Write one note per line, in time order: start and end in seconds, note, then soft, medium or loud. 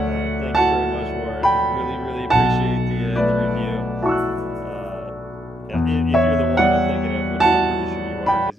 0.00 2.29 D2 medium
0.00 1.10 A3 soft
0.00 2.35 C#5 medium
0.00 0.54 D5 medium
0.00 2.35 E5 medium
0.00 0.55 F#5 medium
0.55 2.28 E4 soft
0.55 2.29 F#4 soft
0.55 1.40 F#5 medium
0.55 1.43 A5 loud
1.43 2.29 G5 medium
1.43 2.32 B5 medium
2.30 5.69 B1 medium
2.30 3.14 F#5 medium
2.30 3.17 A5 loud
3.16 4.53 A3 soft
3.16 5.26 B4 medium
3.16 5.29 D5 medium
4.03 5.69 E4 soft
4.03 5.69 F#4 soft
4.03 5.69 A5 soft
4.03 5.71 C#6 soft
4.09 5.72 E6 soft
4.09 5.73 F#6 soft
5.73 8.50 E2 medium
6.14 6.55 C#5 medium
6.14 6.58 E5 medium
6.57 7.93 G3 soft
6.57 7.39 D5 medium
6.57 7.40 F#5 medium
7.40 8.50 E4 soft
7.40 8.50 F#4 soft
7.40 8.24 F#5 medium
7.40 8.27 A5 loud
8.26 8.50 G5 medium
8.26 8.50 B5 medium